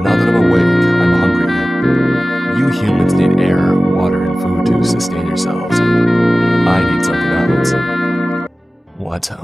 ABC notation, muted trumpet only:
X:1
M:4/4
L:1/8
Q:"Swing 16ths" 1/4=85
K:Bb
V:1 name="Muted trumpet"
F B3 G F3 | z8 | F B3 G F3 |]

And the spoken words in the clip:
now that I'm awake, I'm hungry. You humans need air, water, and food to sustain yourselves. I need something else. What?